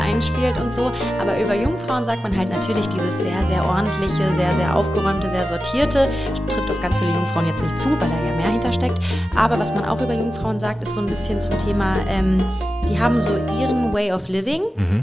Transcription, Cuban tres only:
0.00 0.33 D#4 medium
0.34 0.77 G#4 medium
0.78 0.99 A#4 medium
1.00 1.43 D4 medium
1.44 1.87 F4 medium
1.88 2.09 D5 medium
2.10 2.53 A#4 medium
2.54 2.97 D#4 medium
2.98 3.19 C5 medium
3.20 3.41 G#4 medium
3.42 3.84 C4 medium
3.85 4.28 D#4 medium
4.29 4.50 A#4 medium
4.51 4.94 D#4 medium
4.95 5.37 G4 medium
5.38 5.60 D#5 medium
5.60 6.03 A#4 medium
6.04 6.47 D#4 medium
6.48 6.69 C5 medium
6.69 6.91 G#4 medium
6.91 7.34 C4 medium
7.35 7.78 D#4 medium
7.79 8.01 A#4 medium
8.01 8.44 D4 medium
8.44 8.87 F4 medium
8.89 9.10 D5 medium
9.10 9.53 A#4 medium
9.54 9.76 G4 medium
9.99 10.41 G4 medium
10.86 11.07 F4 medium
11.07 11.50 G#4 medium
11.51 11.94 D#4 medium
11.94 12.37 G#4 medium
12.39 12.60 G#4 medium
12.61 13.03 F4 medium
13.04 13.47 D#5 medium
13.48 13.90 G4 medium

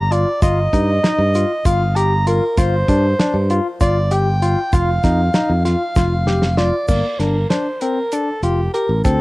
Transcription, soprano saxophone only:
0.00 0.14 A#5 medium
0.12 0.43 D5 medium
0.43 1.62 D#5 loud
1.66 1.98 F5 loud
1.96 2.27 A#5 medium
2.28 2.60 A#4 medium
2.58 3.54 C5 loud
3.82 4.14 D5 medium
4.13 4.76 G5 loud
4.75 5.65 F5 loud
5.65 6.59 F5 loud
6.58 6.87 D5 medium
6.88 7.21 D5 medium
7.20 7.50 A#4 medium
7.50 7.83 C5 medium
7.82 8.15 A#4 medium
8.13 8.43 A4 medium
8.44 8.72 G4 medium
8.74 9.02 A#4 medium
9.05 9.21 A4 medium

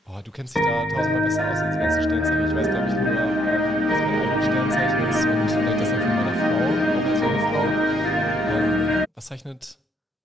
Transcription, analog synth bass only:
0.55 1.77 G#1 medium
1.81 2.60 D#2 medium
2.64 3.91 C2 medium
3.89 4.48 G#1 loud
4.51 5.93 G#1 medium
5.97 6.77 F1 medium
6.81 7.20 G1 medium
7.23 8.43 G#1 loud
8.47 9.06 C#2 medium

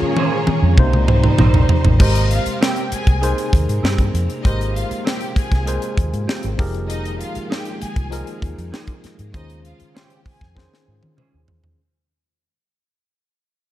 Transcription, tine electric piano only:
0.00 0.53 D#3 medium
0.00 0.53 C#4 medium
0.00 0.53 F4 medium
0.00 0.57 G#4 medium
0.00 0.54 C#5 medium
0.78 1.75 C3 loud
0.78 1.76 A#3 loud
0.78 1.76 D#4 medium
0.78 1.76 C5 loud
1.99 2.97 G#3 medium
1.99 2.98 G4 medium
1.99 2.98 A#4 medium
1.99 2.98 C5 loud
3.21 4.20 D#4 medium
3.21 4.20 G#4 loud
3.21 4.20 A#4 medium
3.21 4.21 C5 loud
4.44 5.42 G#3 medium
4.44 5.42 G4 medium
4.44 5.43 A#4 medium
4.44 5.43 C5 loud
5.66 6.58 G#3 loud
5.66 6.58 G#4 medium
5.66 6.59 A#4 medium
5.66 6.59 C5 loud
6.58 7.56 F3 medium
6.58 7.56 D#4 medium
6.58 7.57 G4 medium
6.58 7.57 G#4 medium
6.58 7.57 A#4 loud
8.11 9.09 F3 medium
8.11 9.09 D#4 medium
8.11 9.09 F4 medium
8.11 9.10 G#4 medium
8.11 9.10 A#4 loud
9.33 10.31 D#3 medium
9.33 10.32 C#4 medium
9.33 10.32 F4 medium
9.33 10.32 G#4 medium
9.33 10.32 C5 loud
10.55 11.54 D#3 loud
10.55 11.54 C#4 medium
10.55 11.54 F4 medium
10.55 11.55 G#4 medium
10.55 11.55 C5 loud

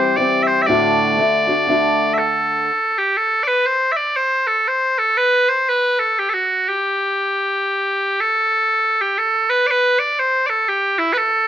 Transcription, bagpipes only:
0.00 0.16 C5 medium
0.16 0.43 D5 medium
0.43 0.47 E5 medium
0.47 0.62 C5 medium
0.62 0.66 E5 medium
0.66 2.14 D5 medium
2.14 2.18 E5 medium
2.18 2.98 A4 medium
2.98 3.17 G4 medium
3.17 3.43 A4 medium
3.43 3.48 D5 medium
3.48 3.66 B4 medium
3.66 3.92 C5 medium
3.92 3.96 E5 medium
3.96 4.16 D5 medium
4.16 4.47 C5 loud
4.47 4.68 A4 medium
4.68 4.98 C5 medium
4.98 5.17 A4 medium
5.17 5.49 B4 loud
5.49 5.69 C5 medium
5.69 5.99 B4 medium
5.99 6.19 A4 medium
6.19 6.29 G4 medium
6.29 6.34 A4 medium
6.34 6.69 F#4 medium
6.69 8.20 G4 medium
8.20 9.01 A4 medium
9.01 9.18 G4 medium
9.18 9.50 A4 medium
9.50 9.67 B4 medium
9.67 9.99 B4 medium
9.67 9.71 D5 medium
9.99 10.19 D5 medium
10.19 10.46 C5 loud
10.46 10.69 A4 medium
10.46 10.50 D5 medium
10.69 10.99 G4 medium
10.99 11.13 E4 medium
11.13 11.17 B4 medium
11.17 11.47 A4 medium

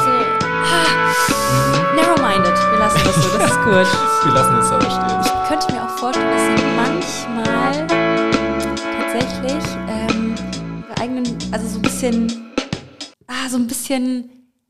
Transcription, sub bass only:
0.00 0.40 F#1 medium
0.42 0.83 A1 medium
0.87 1.12 A1 medium
1.29 1.71 C#2 medium
2.18 2.86 B1 loud
2.90 3.05 C#2 medium
3.06 3.32 B1 loud
3.34 3.49 B1 medium
3.51 3.76 A1 loud
4.22 4.37 A1 medium
4.39 4.80 B1 medium
4.81 5.23 B1 medium
6.15 6.56 F#1 loud
6.58 7.00 A1 medium
7.03 7.44 F#1 medium
7.46 7.88 A1 medium
7.91 8.17 A1 loud
8.33 8.75 C#2 medium
9.21 9.90 B1 loud
9.94 10.09 C#2 medium
10.10 10.36 B1 medium
10.38 10.53 B1 medium
10.55 10.80 A1 medium
11.26 11.41 A1 medium
11.42 11.84 B1 loud
11.85 12.27 B1 loud

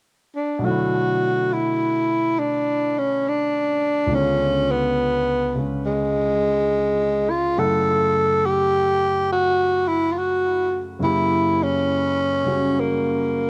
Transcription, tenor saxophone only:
0.35 0.67 D4 medium
0.65 1.55 F#4 medium
1.53 2.41 E4 medium
2.39 3.00 D4 medium
2.98 3.30 C#4 medium
3.29 4.16 D4 medium
4.14 4.73 C#4 medium
4.71 5.67 B3 medium
5.86 7.32 G#3 medium
7.30 7.61 F4 medium
7.59 8.47 A4 medium
8.46 9.30 G4 medium
9.32 9.89 F#4 medium
9.88 10.13 E4 medium
10.12 10.20 F4 soft
10.18 10.85 F#4 medium
11.04 11.64 E4 medium
11.63 12.81 C#4 medium
12.80 13.49 A#3 medium

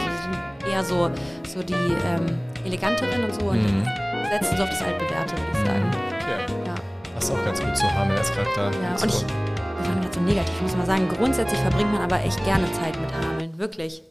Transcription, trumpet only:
0.07 0.51 F4 medium
0.62 0.80 C#5 loud
0.79 1.06 A#4 medium
1.72 1.88 D5 loud
1.89 2.15 A#4 medium
2.85 3.00 D#5 loud
3.02 3.28 B4 loud
3.86 4.00 F#5 loud
3.99 4.15 F5 loud
4.14 4.26 F#5 loud
4.25 4.41 G#5 loud
4.42 4.55 F5 loud
4.54 4.83 F#5 loud
4.82 4.98 D#5 loud
4.99 5.13 C5 medium
5.11 5.26 C#5 medium
5.27 5.40 F4 medium
5.38 5.54 A#4 medium
5.54 5.67 C#5 loud
5.65 5.84 B4 medium
5.82 5.96 G#4 medium
5.95 6.11 F#4 loud
6.11 6.24 E4 medium
6.22 6.37 F4 loud
6.38 6.44 B3 medium
7.35 7.52 A#4 medium
7.51 7.65 C#5 medium
7.63 7.79 F5 medium
7.80 7.94 G#5 loud
7.92 8.08 G5 loud
8.09 8.20 D5 loud
8.19 8.35 C#5 loud
8.35 8.45 B4 medium
8.46 8.56 C5 loud

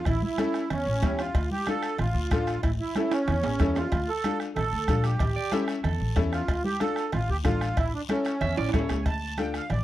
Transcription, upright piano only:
0.38 0.61 C#4 medium
0.38 0.61 E4 medium
0.38 0.61 A4 medium
1.03 1.25 C#4 medium
1.03 1.25 E4 medium
1.03 1.26 G4 medium
1.67 1.90 D4 medium
1.67 1.90 F4 medium
1.67 1.90 A4 medium
2.31 2.54 D4 medium
2.31 2.54 F4 medium
2.31 2.54 A4 medium
2.96 3.18 C#4 medium
2.96 3.18 E4 medium
2.96 3.19 A4 medium
3.60 3.82 C#4 medium
3.60 3.82 E4 medium
3.60 3.83 A4 medium
4.24 4.47 D4 medium
4.24 4.47 F4 medium
4.24 4.47 A4 medium
4.89 5.11 D4 medium
4.89 5.11 F4 medium
4.89 5.11 A4 medium
5.52 5.75 C#4 medium
5.52 5.75 E4 medium
5.52 5.75 A4 medium
6.16 6.39 C#4 medium
6.16 6.39 E4 medium
6.16 6.39 A4 medium
6.80 7.03 D4 medium
6.80 7.03 F4 medium
6.80 7.03 A4 medium
7.44 7.67 D4 medium
7.44 7.67 F4 medium
7.44 7.67 A4 medium
8.09 8.32 C#4 medium
8.09 8.32 E4 medium
8.09 8.32 A4 medium
8.73 8.96 C#4 medium
8.73 8.96 E4 medium
8.73 8.96 A4 medium
9.38 9.60 D4 medium
9.38 9.60 F4 medium
9.38 9.61 A4 medium

